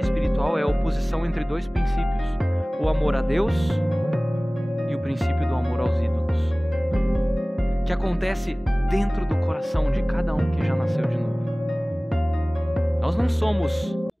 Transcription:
Already playing: A#3 D#4 F4 A#4 D#5
0.01 F1 F3 G#3 C4 C5
0.05 G4
0.24 F1 C#4 C#5
0.46 D#4 D#5
0.68 F1 F4 F5
1.11 D#4 D#5
1.32 F4 F5
1.76 F1 G4 G5
1.97 F4 F5
2.19 D#4 D#5
2.40 F2 C4 C5
2.73 C#4 C#5
2.83 F1
2.95 C4 C5
3.04 F3 G#3 C4 G#4
3.46 D#2 D#3 F3 A#3 A#4
3.51 F4
3.70 G2 C4 C5
3.91 C#4 C#5
4.02 D#3
4.13 A#2 D#4 D#5
4.56 C#4 C#5
4.78 D#4 D#5
4.99 F2
5.10 A#2
5.21 D#2 F4 F5
5.42 D#4 D#5
5.64 C#4 C#5
5.85 D#2 C4 C5
6.29 D#2 A#3 A#4
6.51 C#4 C#5
6.72 C4 C5
6.91 F1 F3 G#3 C4 C5
6.96 G4
7.15 F1 C#4 C#5
7.36 D#4 D#5
7.58 F1 F4 F5
8.02 D#4 D#5
8.23 F4 F5
8.66 F1 G4 G5
8.88 F4 F5
9.09 D#4 D#5
9.31 F2 C4 C5
9.63 C#4 C#5
9.74 F1
9.85 C4 C5
9.95 F3 G#3 C4 G#4
10.37 D#2 D#3 F3 A#3 A#4
10.42 F4
10.61 G2 C4 C5
10.82 C#4 C#5
10.93 D#3
11.03 A#2 D#4 D#5
11.47 C#4 C#5
11.69 D#4 D#5
11.90 F2
12.01 A#2
12.12 D#2 F4 F5
12.33 D#4 D#5
12.55 C#4 C#5
12.76 D#2 C4 C5
13.19 D#2 A#3 A#4
13.41 C#4 C#5
13.62 C4 C5
13.82 F3 G#3 C4 C5
13.87 G4
14.05 C#4 C#5

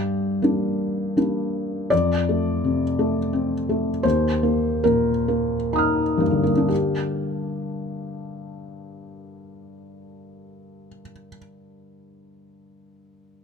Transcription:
Already playing: G2 G4
0.42 G3 A#3 D4
1.17 G3 A#3 D4
1.90 F2 D5
2.29 A3
2.64 C3
2.99 A3
3.33 C4
3.69 A3
4.03 D#2 C5
4.43 A#3
4.84 A#2 A#4
5.28 A#3
5.73 D#4 A#5 D#6
5.78 F6
6.18 G2 A#3
6.31 D3
6.43 A#3
6.57 D4
6.68 G4

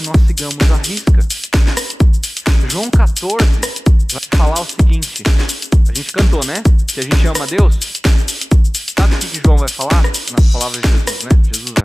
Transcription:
0.04 closed hi-hat, cabasa
0.14 kick, closed hi-hat, cabasa
0.28 cabasa
0.38 open hi-hat, cabasa
0.51 closed hi-hat, cabasa
0.61 kick, snare, closed hi-hat, cabasa
0.74 cabasa
0.84 open hi-hat, cabasa
0.97 closed hi-hat, cabasa
1.07 kick, closed hi-hat, cabasa
1.21 cabasa
1.30 open hi-hat, cabasa
1.44 closed hi-hat, cabasa
1.54 kick, snare, closed hi-hat, cabasa
1.67 snare, cabasa
1.77 cross-stick, open hi-hat, cabasa
1.90 closed hi-hat, cabasa
2.00 kick, closed hi-hat, cabasa
2.14 cabasa
2.24 open hi-hat, cabasa
2.37 closed hi-hat, cabasa
2.47 kick, snare, closed hi-hat, cabasa
2.60 cabasa
2.70 open hi-hat, cabasa
2.83 closed hi-hat, cabasa
2.93 kick, closed hi-hat, cabasa
3.07 cabasa
3.17 open hi-hat, cabasa
3.30 closed hi-hat, cabasa
3.40 kick, snare, closed hi-hat, cabasa
3.53 cabasa
3.63 cross-stick, open hi-hat, cabasa
3.76 closed hi-hat, cabasa
3.86 kick, closed hi-hat, cabasa
4.00 cabasa
4.10 open hi-hat, cabasa
4.23 closed hi-hat, cabasa
4.33 kick, snare, closed hi-hat, cabasa
4.46 cabasa
4.56 open hi-hat, cabasa
4.69 closed hi-hat, cabasa
4.79 kick, closed hi-hat, cabasa
4.93 cabasa
5.03 open hi-hat, cabasa
5.16 closed hi-hat, cabasa
5.26 kick, snare, closed hi-hat, cabasa
5.39 snare, cabasa
5.49 open hi-hat, cabasa
5.62 closed hi-hat, cabasa
5.72 kick, closed hi-hat, cabasa
5.86 cabasa
5.96 open hi-hat, cabasa
6.09 closed hi-hat, cabasa
6.19 kick, snare, closed hi-hat, cabasa
6.32 cabasa
6.42 open hi-hat, cabasa
6.55 closed hi-hat, cabasa
6.65 kick, closed hi-hat, cabasa
6.79 cabasa
6.89 open hi-hat, cabasa
7.02 closed hi-hat, cabasa
7.12 kick, snare, closed hi-hat, cabasa
7.25 cabasa
7.35 cross-stick, open hi-hat, cabasa
7.49 closed hi-hat, cabasa
7.58 kick, closed hi-hat, cabasa
7.72 cabasa
7.82 open hi-hat, cabasa
7.95 closed hi-hat, cabasa
8.05 kick, snare, closed hi-hat, cabasa
8.18 cabasa
8.28 open hi-hat, cabasa
8.41 closed hi-hat, cabasa
8.51 kick, closed hi-hat, cabasa
8.65 cabasa
8.75 open hi-hat, cabasa
8.88 closed hi-hat, cabasa
8.98 kick, snare, closed hi-hat, cabasa
9.11 snare, cabasa
9.21 open hi-hat, cabasa
9.34 closed hi-hat, cabasa
9.44 kick, closed hi-hat, cabasa
9.58 cabasa
9.68 open hi-hat, cabasa
9.81 closed hi-hat, cabasa
9.91 kick, snare, closed hi-hat, cabasa
10.04 cross-stick, cabasa
10.14 open hi-hat, cabasa
10.28 closed hi-hat, cabasa
10.38 kick, closed hi-hat, crash, cabasa
10.51 cabasa
10.61 open hi-hat, cabasa
10.74 closed hi-hat, cabasa
10.84 kick, snare, closed hi-hat, cabasa
10.97 cabasa
11.07 cross-stick, open hi-hat, cabasa
11.21 closed hi-hat, cabasa
11.31 kick, closed hi-hat, cabasa
11.44 cabasa
11.54 open hi-hat, cabasa
11.67 closed hi-hat, cabasa
11.77 kick, snare, closed hi-hat, cabasa

